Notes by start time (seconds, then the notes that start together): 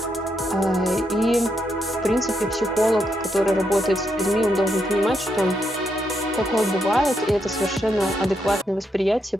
0.03 E4 G#4 E5, closed hi-hat
0.15 closed hi-hat
0.27 closed hi-hat
0.38 E4 G#4 B4, open hi-hat
0.51 closed hi-hat
0.62 closed hi-hat
0.74 closed hi-hat
0.86 E4 G#4 B4, open hi-hat
0.98 closed hi-hat
1.10 E4 G#4 E5, closed hi-hat
1.22 closed hi-hat
1.34 open hi-hat
1.46 E4 G#4 B4, closed hi-hat
1.58 E4 G#4 B4, closed hi-hat
1.70 closed hi-hat
1.82 open hi-hat
1.93 E4 G#4 E5, closed hi-hat
2.05 closed hi-hat
2.17 closed hi-hat
2.29 E4 G#4 B4, open hi-hat
2.41 closed hi-hat
2.53 closed hi-hat
2.65 closed hi-hat
2.77 E4 G#4 B4, open hi-hat
2.88 closed hi-hat
3.00 E4 G#4 E5, closed hi-hat
3.12 closed hi-hat
3.24 open hi-hat
3.36 E4 G#4 B4, closed hi-hat
3.48 D#4 F#4 B4, closed hi-hat
3.60 closed hi-hat
3.72 open hi-hat
3.84 D#4 F#4 D#5, closed hi-hat
3.96 closed hi-hat
4.07 closed hi-hat
4.19 D#4 F#4 B4, open hi-hat
4.31 closed hi-hat
4.43 closed hi-hat
4.55 closed hi-hat
4.67 D#4 F#4 B4, open hi-hat
4.79 closed hi-hat
4.91 D#4 F#4 D#5, closed hi-hat
5.03 closed hi-hat
5.15 open hi-hat
5.26 D#4 F#4 A4, closed hi-hat
5.38 D#4 F#4 B4, closed hi-hat
5.50 closed hi-hat
5.62 open hi-hat
5.74 D#4 F#4 D#5, closed hi-hat
5.86 closed hi-hat
5.98 closed hi-hat
6.10 D#4 F#4 B4, open hi-hat
6.22 closed hi-hat
6.34 closed hi-hat
6.46 closed hi-hat
6.57 D#4 F#4 B4, open hi-hat
6.69 closed hi-hat
6.81 D#4 F#4 D#5, closed hi-hat
6.93 closed hi-hat
7.05 open hi-hat
7.17 D#4 F#4 A4, closed hi-hat
7.29 C#4 F#4 A4, kick, closed hi-hat
7.41 closed hi-hat
7.53 open hi-hat
7.65 C#4 F#4 C#5, closed hi-hat
7.76 kick, closed hi-hat
7.88 closed hi-hat
8.00 C#4 F#4 A4, open hi-hat
8.12 closed hi-hat
8.24 C#4 F#4 A4, kick, closed hi-hat
8.36 closed hi-hat
8.48 open hi-hat